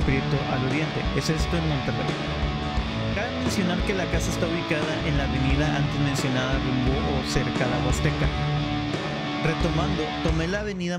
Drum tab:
CC |x---------------|----------------|----------------|------------x---|
HH |----o---o---o---|o---o---o---o---|o---o---o---o---|o---o---o-------|
SD |----o-------o--o|----o-------o--o|----o-------oo-o|----o-----------|
BD |o-----o-o-----o-|o-----o-o-----o-|o-----o-o-----o-|o-------o---o---|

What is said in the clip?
Prieto al oriente. Es esto en Monterrey. Cabe mencionar que la casa está ubicada en la avenida antes mencionada rumbo o cerca a la Huasteca. Retomando, tomé la avenida